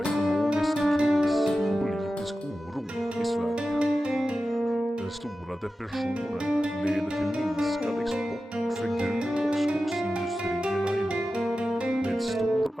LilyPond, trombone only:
\new Staff \with { instrumentName = "Trombone" } { \time 6/8 \key bes \major \tempo 4. = 85 d'4 ees'8 d'8 d'4 | g2~ g8 r8 | bes8 bes4 d'8.~ d'32 d'32 c'8 | bes2 r4 |
r8 c'8 bes8 d'8 d'8 ees'8 | d'8 ees'8 d'8 bes4~ bes32 r16. | bes8 bes4 d'4 ees'8 | f'4 f'8 g'4 f'8 |
bes8 bes8 c'8 bes4 r8 | }